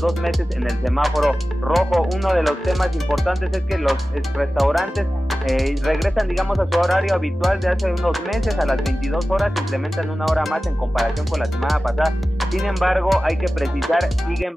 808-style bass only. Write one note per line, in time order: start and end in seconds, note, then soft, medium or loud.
0.00 0.33 D2 loud
0.34 0.86 A#1 loud
0.87 1.92 A#1 loud
1.94 2.46 C2 loud
2.65 3.17 A#1 loud
3.18 3.70 C2 loud
3.71 4.76 C2 medium
4.96 5.48 C2 loud
5.49 6.01 G1 loud
6.02 6.54 F1 loud
6.55 7.61 F2 loud
7.62 8.14 C2 loud
8.33 8.85 G1 loud
8.86 9.38 G1 medium
9.39 10.45 G2 medium
10.63 11.15 G1 loud
11.17 11.69 D2 loud
11.70 12.22 A#1 loud
12.23 13.29 A#1 loud
13.30 13.82 C2 medium
14.01 14.42 A#1 medium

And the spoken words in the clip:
dos meses en el semáforo rojo. Uno de los temas importantes es que los restaurantes eh, regresan, digamos, a su horario habitual de hace unos meses a las 22 horas, incrementan una hora más en comparación con la semana pasada. Sin embargo, hay que precisar, siguen